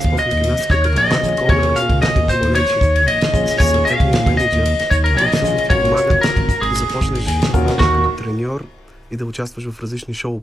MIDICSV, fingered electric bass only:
0, 0, Header, 1, 3, 480
1, 0, Start_track
1, 0, Tempo, 526316
1, 1356, Time_signature, 4, 2, 24, 8
1, 9485, End_track
2, 0, Start_track
2, 0, Title_t, "Fingered electric bass"
2, 0, Program_c, 0, 33
2, 43, Note_on_c, 0, 39, 84
2, 136, Note_off_c, 0, 39, 0
2, 289, Note_on_c, 0, 39, 74
2, 485, Note_off_c, 0, 39, 0
2, 635, Note_on_c, 0, 39, 82
2, 891, Note_off_c, 0, 39, 0
2, 891, Note_on_c, 0, 34, 80
2, 989, Note_off_c, 0, 34, 0
2, 1123, Note_on_c, 0, 34, 85
2, 1225, Note_off_c, 0, 34, 0
2, 1359, Note_on_c, 0, 39, 87
2, 1557, Note_off_c, 0, 39, 0
2, 1730, Note_on_c, 0, 37, 80
2, 1821, Note_off_c, 0, 37, 0
2, 1970, Note_on_c, 0, 39, 77
2, 2061, Note_off_c, 0, 39, 0
2, 2200, Note_on_c, 0, 39, 83
2, 2401, Note_off_c, 0, 39, 0
2, 2566, Note_on_c, 0, 39, 82
2, 2802, Note_off_c, 0, 39, 0
2, 2802, Note_on_c, 0, 34, 81
2, 2905, Note_off_c, 0, 34, 0
2, 3045, Note_on_c, 0, 34, 89
2, 3147, Note_off_c, 0, 34, 0
2, 3284, Note_on_c, 0, 39, 95
2, 3481, Note_off_c, 0, 39, 0
2, 3648, Note_on_c, 0, 37, 79
2, 3741, Note_off_c, 0, 37, 0
2, 3887, Note_on_c, 0, 39, 83
2, 3981, Note_off_c, 0, 39, 0
2, 4125, Note_on_c, 0, 39, 86
2, 4324, Note_off_c, 0, 39, 0
2, 4479, Note_on_c, 0, 39, 82
2, 4705, Note_off_c, 0, 39, 0
2, 4705, Note_on_c, 0, 34, 90
2, 4816, Note_off_c, 0, 34, 0
2, 4946, Note_on_c, 0, 34, 100
2, 5056, Note_off_c, 0, 34, 0
2, 5202, Note_on_c, 0, 32, 90
2, 5400, Note_off_c, 0, 32, 0
2, 5569, Note_on_c, 0, 30, 85
2, 5662, Note_off_c, 0, 30, 0
2, 5803, Note_on_c, 0, 32, 92
2, 5898, Note_off_c, 0, 32, 0
2, 6035, Note_on_c, 0, 32, 94
2, 6238, Note_off_c, 0, 32, 0
2, 6398, Note_on_c, 0, 32, 84
2, 6632, Note_on_c, 0, 39, 88
2, 6645, Note_off_c, 0, 32, 0
2, 6739, Note_off_c, 0, 39, 0
2, 6877, Note_on_c, 0, 39, 91
2, 6982, Note_off_c, 0, 39, 0
2, 7117, Note_on_c, 0, 39, 84
2, 7341, Note_off_c, 0, 39, 0
2, 9485, End_track
3, 0, Start_track
3, 0, Title_t, "Muted fingered electric bass strokes"
3, 536, Note_on_c, 9, 29, 35
3, 627, Note_off_c, 9, 29, 0
3, 1253, Note_on_c, 9, 29, 33
3, 1344, Note_off_c, 9, 29, 0
3, 1843, Note_on_c, 9, 29, 31
3, 1935, Note_off_c, 9, 29, 0
3, 2444, Note_on_c, 9, 29, 39
3, 2535, Note_off_c, 9, 29, 0
3, 3177, Note_on_c, 9, 29, 37
3, 3268, Note_off_c, 9, 29, 0
3, 3766, Note_on_c, 9, 29, 33
3, 3857, Note_off_c, 9, 29, 0
3, 5075, Note_on_c, 9, 29, 36
3, 5167, Note_off_c, 9, 29, 0
3, 5668, Note_on_c, 9, 29, 36
3, 5759, Note_off_c, 9, 29, 0
3, 6272, Note_on_c, 9, 29, 37
3, 6363, Note_off_c, 9, 29, 0
3, 7009, Note_on_c, 9, 29, 35
3, 7101, Note_off_c, 9, 29, 0
3, 9485, End_track
0, 0, End_of_file